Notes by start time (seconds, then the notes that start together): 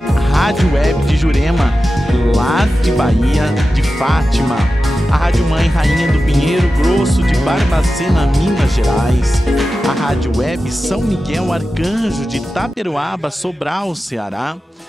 Already playing: A#3 F4 G#4 A#4 G#5
0.08 F#2 A#3 C#4 F4 G#4, kick, tambourine
0.22 tambourine, low conga
0.34 F#1, open hi-hat, tambourine
0.46 muted clean electric guitar stroke, tambourine, high conga
0.58 F#2 A#3 F4 G#4, kick, clap, tambourine
0.72 tambourine
0.84 A#3 C#4 F4 G#4, muted fingered electric bass stroke, open hi-hat, tambourine, low conga
0.97 C#2, tambourine
1.09 muted clean electric guitar stroke, kick, tambourine
1.21 A#3 F4 A#4, tambourine, high conga
1.34 kick, open hi-hat, tambourine
1.46 muted clean electric guitar stroke, tambourine
1.58 A#3 F4 G#4 F5, kick, clap
1.72 tambourine
1.84 G#5, muted fingered electric bass stroke, open hi-hat, tambourine, high conga
1.96 F#1, open hi-hat, tambourine
2.08 G#1 B3 D#4 F#4 A#4 A#5, kick, tambourine, shaker
2.21 tambourine, low conga
2.34 G#2, open hi-hat, tambourine, shaker
2.46 muted clean electric guitar stroke, muted fingered electric bass stroke, tambourine, high conga, shaker
2.58 G#1 B3 F#4 A#4, kick, clap, tambourine, shaker
2.72 tambourine
2.83 B3 D#4 F#4 A#4, open hi-hat, tambourine, shaker
2.97 F#1, tambourine, shaker
3.09 muted clean electric guitar stroke, kick, tambourine, shaker
3.21 B3 F#4 A#4, tambourine, high conga
3.34 G#2, open hi-hat, tambourine, shaker
3.46 muted clean electric guitar stroke, tambourine, shaker
3.58 B3 F#4 A#4, kick, clap, shaker
3.72 G#1, tambourine
3.83 C#4 G#4 A#4 C#5, open hi-hat, tambourine, high conga, shaker
3.97 tambourine, shaker
4.08 A#1 A#3 C#4 F4 G#4, kick, shaker
4.22 tambourine
4.34 A#2, open hi-hat, tambourine, shaker
4.46 muted clean electric guitar stroke, muted fingered electric bass stroke, tambourine, high conga, shaker
4.58 A#1 C#4 G#4 A#4, kick, clap, tambourine, shaker
4.72 tambourine
4.84 A#3 C#4 F4 G#4, muted fingered electric bass stroke, open hi-hat, tambourine, low conga, shaker
4.96 G#1, tambourine, shaker
5.09 muted clean electric guitar stroke, kick, tambourine, shaker
5.21 C#4 G#4 A#4, tambourine, high conga
5.34 A#2, kick, open hi-hat, tambourine, shaker
5.47 muted clean electric guitar stroke, muted fingered electric bass stroke, tambourine, shaker
5.58 G#2 C#4 G#4 A#4, kick, clap, tambourine, shaker
5.71 tambourine
5.83 C#2 C#4 F4 B4 B5, open hi-hat, tambourine, high conga, shaker
5.97 open hi-hat, tambourine, shaker
6.08 C#2 B3 D#4 F4 G#4, kick, tambourine, shaker
6.22 tambourine, low conga
6.34 C#3, open hi-hat, tambourine, shaker
6.46 muted clean electric guitar stroke, muted fingered electric bass stroke, tambourine, high conga, shaker
6.58 C#2 C#4 F4 B4, kick, clap, tambourine, shaker
6.72 tambourine
6.83 B3 D#4 F4 G#4, open hi-hat, tambourine, shaker
6.97 B1, tambourine, shaker
7.08 muted clean electric guitar stroke, kick, tambourine, shaker
7.22 C#4 F4 B4, tambourine, high conga
7.34 C#3, open hi-hat, tambourine, shaker
7.47 muted clean electric guitar stroke, tambourine, shaker
7.58 C#4 F4 B4, kick, clap, shaker
7.72 C#2, tambourine
7.84 F4 G#4 A#4 G#5, open hi-hat, tambourine, high conga, shaker
7.96 tambourine, shaker
8.08 F#2 A#3 C#4 F4 G#4, kick, tambourine, shaker
8.22 tambourine, low conga
8.34 F#1, open hi-hat, tambourine, shaker
8.46 muted clean electric guitar stroke, muted fingered electric bass stroke, tambourine, high conga, shaker
8.58 F#2 F4 G#4 A#4, kick, clap, tambourine, shaker
8.72 tambourine
8.84 A#3 C#4 F4 G#4, muted fingered electric bass stroke, open hi-hat, tambourine, low conga, shaker
8.97 C#2, tambourine, shaker
9.09 muted clean electric guitar stroke, kick, tambourine, shaker
9.21 F4 G#4 A#4, tambourine, high conga
9.33 kick, open hi-hat, tambourine, shaker
9.46 A#3 C#4 F4 G#4, muted clean electric guitar stroke, tambourine, shaker
9.58 F4 G#4 C#5, snare, clap, tambourine, shaker
9.72 snare, tambourine
9.83 A#3 C#4 F4 A#4, snare, open hi-hat, tambourine, high conga, shaker
9.96 snare, open hi-hat, tambourine, shaker
10.08 G#1 B3 D#4 F#4 A#4 F#5, sub drop, shaker
10.21 muted clean electric guitar stroke, tambourine, low conga
10.33 G#2 B3 F#4 G#4, open hi-hat, shaker
10.47 muted fingered electric bass stroke, tambourine, high conga, shaker
10.59 G#1, tambourine, shaker
10.72 tambourine
10.83 B3 D#4 F#4 A#4, open hi-hat, shaker
10.97 F#1, shaker
11.09 muted clean electric guitar stroke, shaker
11.21 tambourine, high conga
11.34 G#2 B3 F#4 A#4, open hi-hat, tambourine, shaker
11.47 shaker
11.60 shaker
11.72 G#1 B3 F#4 A#4
11.84 C#4 G#4 A#4 G#5 C#6, open hi-hat, tambourine, high conga, shaker
11.97 tambourine, shaker
12.08 A#1 A#3 C#4 F4 G#4, shaker
12.22 muted clean electric guitar stroke, tambourine
12.34 A#2 C#4 G#4 A#4, open hi-hat, shaker
12.46 muted fingered electric bass stroke, tambourine, high conga, shaker
12.59 A#1, tambourine, shaker